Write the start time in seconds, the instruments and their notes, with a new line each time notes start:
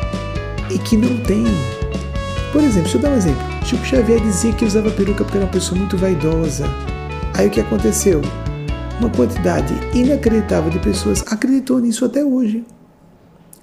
Already playing: clean electric guitar G#3 E4 F#4 B4, trumpet D5
0.02 fingered electric bass G#1, kick
0.13 clean electric guitar B4, snare, ride
0.34 fingered electric bass G#1, clean electric guitar E4 G#4, kick, ride
0.57 fingered electric bass G#2, clean electric guitar F#4 C#5, kick, ride
0.79 clean electric guitar B4, ride
0.92 fingered electric bass G#2, kick
1.02 clean electric guitar G#3 B4, snare, ride
1.24 fingered electric bass G#1, clean electric guitar F#4 D5, kick, ride
1.45 fingered electric bass F#1, clean electric guitar F#3 E4 F#4 A4, trumpet C#5, kick, ride
1.69 clean electric guitar E4, snare, ride
1.82 fingered electric bass C#2, kick
1.91 clean electric guitar E4 C#5, snare, ride
2.01 clean electric guitar F#4
2.13 fingered electric bass F#1, clean electric guitar A3, trumpet C#5, kick, snare, ride
2.28 snare
2.36 fingered electric bass F#1, clean electric guitar E4 B4, kick, ride
2.59 clean electric guitar F#4 A4, trumpet A4, ride
2.72 fingered electric bass F#2, kick
2.80 clean electric guitar C#3
2.85 snare, ride
3.04 fingered electric bass F#2, clean electric guitar E4 F#4, trumpet G#4, kick, ride
3.27 fingered electric bass D2, clean electric guitar D3 E4, trumpet F#4, kick, ride
3.48 clean electric guitar E4, ride
3.62 fingered electric bass D2, trumpet G#4, kick
3.72 clean electric guitar E4, trumpet F#4, snare, ride
3.92 fingered electric bass D2, clean electric guitar A3 G#4, kick, ride
3.96 trumpet F#4
4.15 fingered electric bass E2, clean electric guitar E3 D4 C#5, trumpet G#4, kick, ride
4.40 fingered electric bass E1, clean electric guitar D4, ride
4.52 kick
4.62 fingered electric bass F#1, clean electric guitar D4 B4, snare
4.84 fingered electric bass G#1, clean electric guitar G#3 D5, snare
4.98 snare
5.06 fingered electric bass A1, clean electric guitar A2 C#4 C#5, trumpet E4, kick, crash
5.29 clean electric guitar E4, trumpet F#4, ride
5.42 fingered electric bass E2, kick
5.52 clean electric guitar C#4, trumpet E4, snare, ride
5.74 fingered electric bass E2, clean electric guitar A3 G#4, trumpet G#4, kick, snare, ride
5.95 fingered electric bass A1, clean electric guitar C#4, trumpet A4, kick, ride
6.20 clean electric guitar E3 E4 B4, ride
6.32 fingered electric bass A1, kick
6.42 clean electric guitar E4, snare, ride
6.63 fingered electric bass C#2, clean electric guitar C#4 G#4, trumpet G#4, kick, ride
6.79 snare
6.86 fingered electric bass D2, clean electric guitar D3 D4 A4, trumpet F#4, kick, ride
7.09 clean electric guitar F#4 B4, trumpet A4, ride
7.23 fingered electric bass D2, kick
7.34 clean electric guitar D4, trumpet F#4, snare, ride
7.55 fingered electric bass D2, clean electric guitar D4 C#5, trumpet G#4, kick, ride
7.78 fingered electric bass D2, clean electric guitar D4, trumpet F#4, kick, ride
8.00 clean electric guitar A2 D4 D5, trumpet F#4, ride
8.12 fingered electric bass A1, kick
8.23 clean electric guitar D4 C#5, trumpet E4, snare, ride
8.46 fingered electric bass D3, clean electric guitar D4 A4, kick, ride
8.67 fingered electric bass B1, clean electric guitar B2 D4 C#5, trumpet E4, kick, ride
8.91 clean electric guitar D4, trumpet F#4, ride
9.02 fingered electric bass F#2, kick
9.13 clean electric guitar D4, trumpet E4, snare, ride
9.36 fingered electric bass F#2, clean electric guitar B3 F#4, trumpet G#4, kick, ride
9.59 fingered electric bass B1, clean electric guitar D4, trumpet A4, kick, ride
9.82 clean electric guitar F#3 F#4 A4, ride
9.93 fingered electric bass D2, kick
10.04 clean electric guitar F#4, snare, ride
10.26 fingered electric bass E2, clean electric guitar E3 D4 F#4, trumpet G#4, kick, ride
10.48 fingered electric bass E2, clean electric guitar D4 G#4, trumpet F#4, ride
10.71 clean electric guitar D4 B4, trumpet E4, ride
10.83 fingered electric bass E2, kick
10.93 clean electric guitar G#3, trumpet G#4, snare, ride
11.16 fingered electric bass B1, clean electric guitar B2 D4 F#4 C#5, trumpet A4, kick, ride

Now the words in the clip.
e que não têm por exemplo, deixa eu dar um exemplo. Chico Xavier dizia que usava peruca porque era uma pessoa muito vaidosa. Aí o que aconteceu? Uma quantidade inacreditável de pessoas acreditou nisso até hoje.